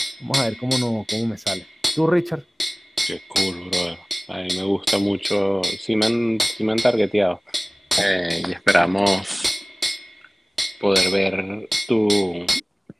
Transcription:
0.34 tambourine medium
0.71 tambourine soft
1.09 tambourine soft
1.46 tambourine soft
1.84 tambourine medium
2.60 tambourine soft
2.97 tambourine soft
3.36 tambourine medium
3.73 tambourine soft
4.11 tambourine soft
4.50 tambourine soft
4.87 tambourine medium
5.25 tambourine soft
5.64 tambourine soft
6.02 tambourine soft
6.40 tambourine medium
6.78 tambourine soft
7.54 tambourine soft
7.91 tambourine medium
8.30 tambourine soft
8.68 tambourine soft
9.06 tambourine soft
9.44 tambourine medium
9.82 tambourine soft
10.58 tambourine soft
10.96 tambourine medium
11.72 tambourine soft
12.10 tambourine soft
12.49 tambourine medium

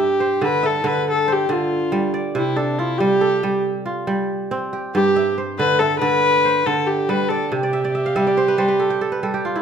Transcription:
0.00 2.11 G2 medium
0.00 0.11 G4 medium
0.00 0.46 G4 medium
0.00 0.23 A4 medium
0.00 0.63 E5 medium
0.20 1.27 C5 medium
0.41 0.83 D3 medium
0.41 0.67 B4 medium
0.63 0.88 A4 medium
0.63 1.67 E5 medium
0.84 1.48 D3 medium
0.84 1.07 B4 medium
1.10 1.34 A4 medium
1.28 2.47 C5 medium
1.32 1.53 G4 medium
1.49 2.41 D3 medium
1.49 2.15 F4 medium
1.92 2.41 G3 medium
2.14 3.25 D5 medium
2.35 4.69 C3 medium
2.35 2.58 E4 medium
2.56 2.80 D4 medium
2.56 3.21 A4 medium
2.78 2.99 E4 medium
2.78 3.85 F4 medium
2.98 3.42 G3 medium
2.98 3.64 G4 medium
3.21 4.53 A4 medium
3.43 4.06 G3 medium
3.86 5.22 F4 medium
4.07 4.99 G3 medium
4.51 6.31 C4 medium
4.73 6.14 G4 medium
4.94 7.29 G2 medium
4.94 5.34 G4 loud
5.16 5.80 E5 medium
5.38 6.45 C5 medium
5.58 6.00 D3 medium
5.58 5.81 B4 loud
5.79 5.99 A4 loud
5.79 6.84 E5 medium
5.99 6.65 D3 medium
5.99 6.68 B4 loud
6.45 7.64 C5 medium
6.66 7.57 D3 medium
6.66 6.88 A4 medium
6.87 7.10 G4 medium
7.09 7.57 G3 medium
7.09 7.30 B4 medium
7.29 7.53 A4 medium
7.29 7.63 D5 medium
7.52 9.62 C3 medium
7.52 9.62 G4 medium
7.63 7.84 D5 medium
7.73 7.94 E5 medium
7.84 8.27 D5 medium
7.95 8.15 E5 medium
8.06 9.06 F5 medium
8.16 8.57 G3 medium
8.16 9.19 E5 medium
8.27 9.38 D5 medium
8.37 8.58 C5 medium
8.48 8.68 B4 medium
8.58 9.22 G3 medium
8.58 9.18 C5 medium
8.68 9.12 B4 medium
8.79 9.01 A4 medium
8.90 9.33 G4 medium
9.01 9.23 A4 medium
9.12 9.62 B4 medium
9.23 9.62 G3 medium
9.23 9.62 A4 medium
9.34 9.62 G4 medium
9.45 9.62 F4 medium
9.56 9.62 E4 medium

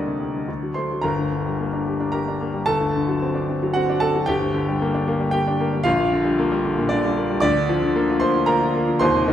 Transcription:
0.00 0.45 D2 medium
0.00 0.14 D3 medium
0.00 0.19 G3 medium
0.00 0.50 A#3 medium
0.00 0.72 D4 soft
0.00 0.50 D#4 medium
0.00 0.72 A#4 medium
0.00 0.75 D5 medium
0.00 0.51 D#5 medium
0.07 0.20 C3 soft
0.19 0.42 G3 soft
0.34 0.48 D3 soft
0.48 1.03 D2 medium
0.63 0.85 F#3 soft
0.74 0.99 A3 soft
0.74 1.02 C5 medium
0.74 1.03 C6 medium
0.91 1.05 F#3 medium
1.02 2.63 G1 medium
1.02 2.08 A#4 medium
1.02 2.10 A#5 loud
1.19 1.40 D2 medium
1.32 1.54 D3 medium
1.46 1.67 G3 medium
1.60 1.81 A#3 medium
1.73 1.94 D4 medium
1.87 2.08 G4 medium
2.00 2.21 D4 medium
2.12 2.35 G4 medium
2.12 2.64 A#4 medium
2.12 2.67 A#5 loud
2.28 2.49 D4 medium
2.41 2.62 A#3 medium
2.54 2.67 G3 medium
2.66 4.25 G1 medium
2.66 3.71 A4 medium
2.66 3.75 A5 loud
2.81 3.02 D2 medium
2.95 3.16 D3 medium
3.08 3.30 F#3 medium
3.22 3.43 C4 medium
3.35 3.57 D4 medium
3.49 3.71 C4 medium
3.63 3.84 F#3 medium
3.74 3.97 C4 medium
3.74 4.00 F#4 medium
3.74 4.02 F#5 loud
3.90 4.11 D4 medium
4.00 4.24 C4 medium
4.00 4.26 A4 medium
4.00 4.28 A5 loud
4.15 4.29 F#3 medium
4.26 5.82 G1 loud
4.26 5.29 G4 loud
4.26 5.30 G5 loud
4.41 4.62 D2 medium
4.54 4.75 D3 medium
4.68 4.89 G3 medium
4.82 5.02 A#3 medium
4.94 5.15 D4 medium
5.08 5.28 A#3 medium
5.20 5.41 G3 medium
5.31 5.55 A#3 medium
5.31 5.82 G4 medium
5.31 5.85 G5 loud
5.47 5.68 D4 medium
5.60 5.81 A#3 medium
5.73 5.86 G3 medium
5.84 7.39 A#1 loud
5.84 6.87 F4 loud
5.84 6.90 F5 loud
6.00 6.20 A#2 medium
6.13 6.34 D3 medium
6.25 6.46 G3 medium
6.39 6.60 A#3 medium
6.52 6.73 G3 medium
6.65 6.86 D3 medium
6.78 6.99 A#2 medium
6.89 7.12 D3 medium
6.89 7.15 D4 medium
6.89 7.16 D5 loud
7.04 7.25 G3 medium
7.17 7.38 A#3 medium
7.30 7.43 G3 medium
7.40 8.98 D2 loud
7.40 8.17 D5 loud
7.40 8.21 D6 loud
7.56 7.77 D3 medium
7.69 7.90 F3 loud
7.82 8.04 D3 medium
7.96 8.17 A#3 medium
8.10 8.31 F4 medium
8.20 8.43 A#3 medium
8.20 8.46 C5 loud
8.20 8.47 C6 loud
8.36 8.57 F4 medium
8.46 8.70 A#3 medium
8.46 8.97 A#4 loud
8.46 9.01 A#5 loud
8.62 8.83 F4 medium
8.75 8.96 A#3 medium
8.88 9.02 F3 medium
8.99 9.33 D#1 loud
8.99 9.33 D#2 loud
8.99 9.33 C5 loud
8.99 9.33 C6 loud
9.15 9.33 C3 medium
9.27 9.33 D#3 medium

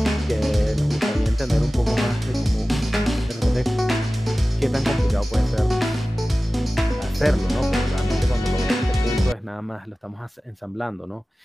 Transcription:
0.00 0.99 D2 medium
0.06 0.16 G#3 loud
0.06 snare loud
0.06 clap loud
0.06 ride medium
0.06 tambourine medium
0.18 snare soft
0.18 tambourine soft
0.30 ride medium
0.42 0.48 C#4 medium
0.42 snare soft
0.42 tambourine medium
0.54 kick loud
0.54 ride medium
0.54 tambourine medium
0.66 tambourine soft
0.78 0.88 D3 medium
0.78 ride medium
0.90 snare soft
0.90 tambourine medium
1.02 1.12 G#3 loud
1.02 snare loud
1.02 clap loud
1.02 ride medium
1.02 tambourine medium
1.14 1.24 D4 medium
1.14 kick loud
1.14 tambourine soft
1.14 high conga medium
1.26 kick loud
1.26 ride medium
1.38 tambourine medium
1.50 1.70 D2 loud
1.50 1.60 D3 medium
1.50 kick loud
1.50 ride medium
1.50 tambourine medium
1.50 low conga medium
1.62 tambourine soft
1.74 3.27 A1 medium
1.74 1.85 A3 medium
1.74 kick loud
1.74 ride medium
1.74 high conga loud
1.86 1.97 A3 medium
1.86 snare soft
1.86 tambourine medium
1.86 low conga medium
1.98 2.08 G#3 loud
1.98 snare loud
1.98 clap loud
1.98 open hi-hat medium
1.98 tambourine medium
2.10 snare medium
2.10 tambourine soft
2.22 ride medium
2.34 2.40 C#4 medium
2.34 tambourine medium
2.46 kick loud
2.46 ride medium
2.46 tambourine medium
2.58 tambourine soft
2.70 2.80 D3 medium
2.70 snare loud
2.70 open hi-hat medium
2.82 snare medium
2.82 tambourine medium
2.94 3.04 G#3 loud
2.94 clap loud
2.94 ride medium
2.94 tambourine medium
3.06 3.16 D4 medium
3.06 snare loud
3.06 open hi-hat medium
3.06 tambourine soft
3.06 high conga medium
3.18 snare medium
3.30 ride medium
3.30 tambourine medium
3.42 3.62 B1 loud
3.42 3.52 B3 medium
3.42 kick loud
3.42 ride medium
3.42 tambourine medium
3.42 low conga medium
3.54 tambourine soft
3.66 5.19 A1 medium
3.66 3.77 F#4 medium
3.66 snare soft
3.66 ride medium
3.66 high conga loud
3.78 3.89 F#4 medium
3.78 tambourine medium
3.90 4.00 E4 loud
3.90 snare loud
3.90 clap loud
3.90 ride medium
3.90 tambourine medium
4.02 snare soft
4.02 tambourine soft
4.14 ride medium
4.26 4.32 A4 medium
4.26 snare soft
4.26 tambourine medium
4.38 kick loud
4.38 ride medium
4.38 tambourine medium
4.50 tambourine soft
4.62 4.72 B3 medium
4.62 ride medium
4.74 snare soft
4.74 tambourine medium
4.86 4.96 E4 loud
4.86 snare loud
4.86 clap loud
4.86 ride medium
4.86 tambourine medium
4.98 5.08 B4 medium
4.98 kick loud
4.98 tambourine soft
4.98 high conga medium
5.10 kick loud
5.10 ride medium
5.22 tambourine medium
5.34 5.54 B1 loud
5.34 5.44 B3 medium
5.34 kick loud
5.34 ride medium
5.34 tambourine medium
5.34 low conga medium
5.46 tambourine soft
5.58 6.53 A1 medium
5.58 5.69 F#4 medium
5.58 kick loud
5.58 ride medium
5.58 high conga loud
5.70 5.81 F#4 medium
5.70 snare soft
5.70 tambourine medium
5.70 low conga medium
5.82 5.92 E4 loud
5.82 snare loud
5.82 clap loud
5.82 open hi-hat medium
5.82 tambourine medium
5.94 snare medium
5.94 tambourine soft
6.18 6.24 A4 medium
6.18 tambourine medium
6.30 kick medium
6.30 ride medium
6.30 tambourine medium
6.42 tambourine soft
6.54 6.99 A1 medium
6.54 6.64 B3 medium
6.54 snare soft
6.54 ride medium
6.66 tambourine medium
6.78 6.88 E4 loud
6.78 kick loud
6.78 clap loud
6.78 ride medium
6.90 7.00 B4 medium
6.90 tambourine soft
6.90 high conga medium
7.02 7.22 F#1 medium
7.02 snare soft
7.02 ride medium
7.14 tambourine medium
7.26 8.67 F#1 loud
7.26 9.32 C#3 medium
7.26 7.36 F#3 medium
7.26 9.32 A3 medium
7.26 9.32 F#4 loud
7.26 kick loud
7.26 ride medium
7.26 tambourine medium
7.26 low conga medium
7.38 tambourine soft
7.50 7.61 C#4 medium
7.50 snare soft
7.50 ride medium
7.50 high conga medium
7.62 7.73 C#4 medium
7.62 tambourine medium
7.74 7.84 B3 loud
7.74 snare loud
7.74 clap loud
7.74 ride medium
7.74 tambourine soft
7.86 snare soft
7.86 tambourine soft
7.98 ride medium
8.10 8.16 E4 medium
8.10 snare soft
8.10 tambourine medium
8.22 kick loud
8.22 ride medium
8.22 tambourine medium
8.34 tambourine soft
8.46 8.56 F#3 medium
8.46 ride medium
8.58 snare soft
8.58 tambourine medium
8.70 8.80 B3 loud
8.70 snare loud
8.70 clap loud
8.70 ride medium
8.70 tambourine medium
8.81 8.92 F#4 medium
8.81 kick loud
8.81 tambourine soft
8.81 high conga medium
8.94 kick loud
8.94 ride medium
9.06 tambourine medium
9.18 9.32 F#1 loud
9.18 9.28 F#3 medium
9.18 kick loud
9.18 ride medium
9.18 tambourine medium
9.18 low conga medium

